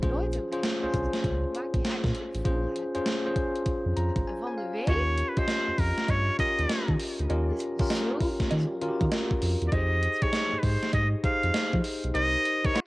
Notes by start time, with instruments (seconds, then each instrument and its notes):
0.02 analog synth bass A#1, tine electric piano C#4 F4 G#4 C5, kick, closed hi-hat
0.33 closed hi-hat
0.52 tine electric piano C#4 F4 G#4 C5, closed hi-hat
0.63 snare, closed hi-hat
0.83 analog synth bass C2, tine electric piano C#4 F4 G#4 C5
0.94 analog synth bass C2, kick, closed hi-hat
1.13 snare, closed hi-hat
1.24 analog synth bass C#2, kick, closed hi-hat
1.55 closed hi-hat
1.74 analog synth bass A#1, kick, closed hi-hat
1.85 snare, closed hi-hat
2.04 analog synth bass A#2, kick, snare
2.15 closed hi-hat
2.35 analog synth bass A1, closed hi-hat
2.45 analog synth bass A#1, tine electric piano C#4 F4 G#4 C5, kick, closed hi-hat
2.76 closed hi-hat
2.95 analog synth bass F2, tine electric piano C#4 F4 G#4 C5, closed hi-hat
3.06 snare, closed hi-hat
3.25 tine electric piano C#4 F4 G#4 C5
3.36 kick, closed hi-hat
3.56 closed hi-hat
3.66 kick, closed hi-hat
3.86 analog synth bass F2
3.97 analog synth bass F2, tine electric piano A#5, closed hi-hat
4.16 analog synth bass G#1, kick, closed hi-hat
4.27 tine electric piano G#5
4.47 tine electric piano G#5
4.58 tine electric piano F5
4.87 analog synth bass D#2, tine electric piano C#4 F4 G4 A#4, muted trumpet C#5, kick, closed hi-hat, cowbell
5.18 closed hi-hat
5.29 muted trumpet B4
5.37 tine electric piano C#4 F4 G4 D#5, muted trumpet C5, kick, closed hi-hat
5.48 snare, closed hi-hat, cowbell
5.68 analog synth bass F2
5.78 analog synth bass F2, muted trumpet A#4, kick, open hi-hat
5.98 snare, closed hi-hat
6.08 analog synth bass G2, muted trumpet C#5, kick, closed hi-hat, cowbell
6.39 tine electric piano C#4 F4 G4 A#4, muted trumpet D#5, kick, closed hi-hat
6.59 analog synth bass D#2, closed hi-hat
6.69 snare, closed hi-hat, cowbell
6.88 analog synth bass D#3, kick
7.00 open hi-hat
7.19 analog synth bass D2, closed hi-hat
7.29 analog synth bass D#2, tine electric piano C#4 F4 G4 A#4, closed hi-hat, cowbell
7.60 closed hi-hat
7.79 analog synth bass D#3, tine electric piano C#4 F4 G4 A#4, kick, closed hi-hat
7.90 snare, closed hi-hat, cowbell
8.21 kick, open hi-hat
8.40 kick, snare, closed hi-hat
8.51 analog synth bass D#3, closed hi-hat, cowbell
8.81 analog synth bass D#3, tine electric piano C#4 F4 F#4 A#4, closed hi-hat
8.88 tine electric piano G4
9.01 analog synth bass D#3, kick, closed hi-hat
9.12 snare, closed hi-hat, cowbell
9.31 kick
9.42 analog synth bass F2, open hi-hat
9.62 analog synth bass E2, closed hi-hat
9.68 muted trumpet D5
9.72 analog synth bass F2, tine electric piano D#4 G4 G#4 C5, muted trumpet D#5, kick, closed hi-hat, cowbell
10.03 closed hi-hat
10.22 tine electric piano D#4 G4 G#4 D#5, muted trumpet C#5, kick, closed hi-hat
10.33 snare, closed hi-hat, cowbell
10.53 analog synth bass G#2
10.59 muted trumpet B4, kick, open hi-hat
10.63 analog synth bass G#2, muted trumpet C5
10.83 snare, closed hi-hat
10.93 analog synth bass G#2, muted trumpet D#5, kick, closed hi-hat, cowbell
11.23 tine electric piano D#4 G4 G#4 C5, muted trumpet F5, kick, closed hi-hat
11.43 analog synth bass F2, closed hi-hat
11.54 snare, closed hi-hat, cowbell
11.73 analog synth bass F3, kick
11.84 open hi-hat
12.04 analog synth bass B1, closed hi-hat
12.14 analog synth bass C2, tine electric piano D#4 G4 A#4 C5, muted trumpet D#5, closed hi-hat, cowbell
12.45 closed hi-hat
12.64 analog synth bass C3, tine electric piano D#4 G4 A#4 D#5, muted trumpet C#5, kick, closed hi-hat
12.75 snare, closed hi-hat, cowbell